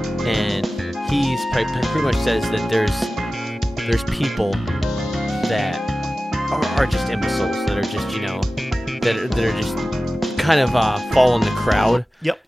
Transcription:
<<
  \new Staff \with { instrumentName = "Flute" } { \time 4/4 \key f \phrygian \tempo 4 = 100 r4. aes''8 bes''4 c'''8 aes''8~ | aes''2~ aes''8 r4. | r8 f''16 ges''8. aes''4 c'''8 aes''8 g''8~ | g''4. r2 r8 |
r4. aes''4 bes''8 c'''8 bes''8 | }
  \new Staff \with { instrumentName = "Clean electric guitar" } { \time 4/4 \key f \phrygian r16 <ees' aes' c''>16 <ees' aes' ees''>16 r4. r16 <ees' aes' c''>16 <ees' aes' c''>16 r16 <ees' aes' c''>16 r8 | <des' aes' c''>16 r16 <des' aes' c''>16 <des' aes' c''>16 r16 <des' aes' c''>16 <des' aes' c''>16 r8 <des' aes' des''>16 <des' aes' des''>16 r16 <des' aes' c''>16 r8 <des' aes' c''>16 | r16 <ees' f' c''>16 <ees' f' des''>16 r4. r16 <ees' f' c''>16 <ees' f' c''>16 r16 <ees' f' c''>16 r8 | <e' bes' des''>16 r16 <e' bes' des''>16 <e' bes' des''>16 r16 <e' bes' des''>16 <e' bes' des''>16 r8. <e' bes' e''>16 r16 <e' bes' des''>16 r8 <ees' aes' c''>16 |
r16 <ees' aes' c''>16 <ees' aes' ees''>16 r4. r16 <ees' aes' c''>16 <ees' aes' c''>16 r16 <ees' aes' c''>16 r8 | }
  \new Staff \with { instrumentName = "Horn section" } { \time 4/4 \key f \phrygian r4. <c' f' aes' c''>16 r4 r16 <c' f' aes' c''>16 r16 <des' f' aes' des''>8 | r1 | r4. <c' f' aes' c''>16 r4 r16 <c' f' aes' c''>16 r16 <c' f' aes' c''>8 | r1 |
r4. <c' f' aes' c''>16 r4 r16 <c' f' aes' c''>16 r16 <des' f' aes' des''>8 | }
  \new Staff \with { instrumentName = "Tine electric piano" } { \time 4/4 \key f \phrygian <aes c' ees' f' c''>2.~ <aes c' ees' f' c''>8 <bes des' f' aes' des''>8~ | <bes des' f' aes' des''>2.~ <bes des' f' aes' des''>8 r8 | <f aes des' ees' c''>1 | <bes des' e' g' c''>2.~ <bes des' e' g' c''>8 <aes c' ees' f' ces'' c''>8~ |
<aes c' ees' f' ces'' c''>2.~ <aes c' ees' f' ces'' c''>8 <bes des' f' aes' ces'' des''>8 | }
  \new Staff \with { instrumentName = "Slap bass" } { \clef bass \time 4/4 \key f \phrygian f,,8 f,,8 r16 f,16 r16 f,,8 r16 f,,8 aes,,8 bes,,8 | bes,,8 r16 bes,,16 r16 bes,,16 bes,8 r16 bes,16 r16 bes,,16 bes,16 r16 bes,,16 c,16 | des,8 des,8 r16 des16 r16 des,8 r16 des,8 f,8 ces,8 | c,8 r16 c,16 r16 c,16 c8 r16 c16 r16 c16 c16 r16 f,,16 e,,16 |
f,,8 f,,8 r16 f,16 r16 f,,8 r16 f,,8 aes,,8 bes,,8 | }
  \new DrumStaff \with { instrumentName = "Drums" } \drummode { \time 4/4 hh16 <hh sn>16 hh16 <hh sn>16 sn16 hh16 hh16 hh16 hh16 <hh sn>16 hh16 hh16 sn16 hh16 <hho bd>16 <hh sn>16 | hh16 <hh sn>16 hh16 <hh bd sn>16 sn16 hh16 hho16 hh16 <hh bd>16 <hh sn>16 <hh bd>16 hh16 sn16 tommh16 toml16 tomfh16 | <cymc bd>16 <hh sn>16 hh16 <hh sn>16 sn16 hh16 hh16 hh16 hh16 hh16 hh16 hh16 sn16 <hh bd>16 <hho bd>16 hh16 | hh16 <hh sn>16 hh16 <hh bd>16 sn16 hh16 hh16 hh16 <hh bd>16 <hh sn>16 <hh bd>16 hh16 sn16 hh16 <hho bd>16 <hh sn>16 |
hh16 <hh sn>16 hh16 hh16 sn16 hh16 hh16 hh16 hh16 <hh sn>16 hh16 hh16 sn16 hh16 <hho bd>16 <hh sn>16 | }
>>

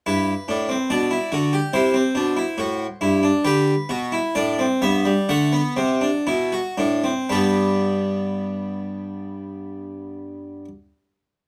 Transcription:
<<
  \new Staff \with { instrumentName = "Harpsichord" } { \time 4/4 \key g \major \tempo 4 = 63 << { b'4 d''4 c''2 | b'4 d''8 e''8 fis''2 | <g b b'>1 | } \\ { e'8 d'16 c'16 d'16 e'16 fis'16 g'16 e'16 c'16 d'16 e'16 fis'8 e'16 d'16 | g'8 fis'16 e'16 d'16 c'16 b16 g16 a16 b16 c'16 d'16 e'16 fis'16 d'16 c'16 | d'1 | } >> }
  \new Staff \with { instrumentName = "Harpsichord" } { \clef bass \time 4/4 \key g \major g,8 a,8 b,8 d8 c8 b,8 a,8 g,8 | d8 b,8 a,8 g,8 d8 c8 b,8 a,8 | g,1 | }
>>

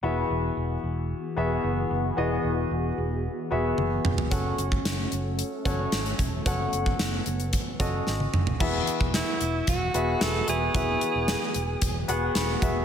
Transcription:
<<
  \new Staff \with { instrumentName = "Alto saxophone" } { \time 4/4 \key e \major \tempo 4 = 112 r1 | r1 | r1 | r1 |
r4 e'4 fis'4 a'8 gis'8~ | gis'2~ gis'8 r4. | }
  \new Staff \with { instrumentName = "Grand piano" } { \time 4/4 \key e \major <b fis' gis' e''>4. r4 <b fis' gis' e''>4 r8 | <b fis' gis' dis''>4. r4 <b fis' gis' e''>4 r8 | <cis' fis' a' fis''>4. r4 <cis' fis' a' cis''>4 r8 | <cis' fis' a' fis''>4. r4 <cis' fis' a' dis''>4 r8 |
<b fis' gis' e''>4. r4 <b fis' gis' e''>8 r8 <b fis' gis' e''>8 | <b fis' gis' e''>4. r4 <b fis' gis' fis''>8 r8 <b fis' gis' e''>8 | }
  \new Staff \with { instrumentName = "Grand piano" } { \clef bass \time 4/4 \key e \major e4. r2 r8 | e4. r2 r8 | r1 | r1 |
e4. r2 r8 | e4. r4. b''4 | }
  \new Staff \with { instrumentName = "Analog synth pad" } { \time 4/4 \key e \major << { <e fis' gis'>1~ | <e fis' gis'>1 | cis'1 | b1 |
r1 | r1 | } \\ { b1~ | b1 | a1~ | a1 |
r1 | r1 | } >> }
  \new Staff \with { instrumentName = "Fingered electric bass" } { \clef bass \time 4/4 \key e \major e,,8 e,,8 e,,8 e,,8. r16 e,,8 fis,,8 fis,,8 | e,,8 e,,8 e,,8 e,,8. r16 e,,8 fis,,8 e,,8 | fis,,8 fis,,8 fis,,8 fis,,8. r16 fis,,8 gis,,8 e,,8 | fis,,8 fis,,8 fis,,8 fis,,8. r16 fis,,8 gis,,8 fis,,8 |
e,,8 r16 e,,8 r16 e,,8 e,,8 e,,8 e,,8 e,,8 | e,,8 r16 e,,8 r16 e,,8 e,,8 e,,8 e,,8 e,,8 | }
  \new DrumStaff \with { instrumentName = "Drums" } \drummode { \time 4/4 r4 r4 r4 r4 | r4 r4 r4 tommh8 toml16 tomfh16 | <hh bd>8 hh16 bd16 <hh sn>8 hh8 hh8 <hh bd>8 <hh sn>16 hh16 <hh bd>8 | <hh bd>8 hh16 bd16 <hh sn>8 hh16 hh16 <hh bd>8 <hh bd>8 sn16 tommh16 toml16 tomfh16 |
<cymc bd>8 hh16 bd16 <hh sn>8 hh8 <hh bd>8 hh8 <hh sn>8 hh8 | <hh bd>8 hh8 <hh sn>8 hh8 <hh bd>8 hh8 <hh sn>8 <hh bd>8 | }
>>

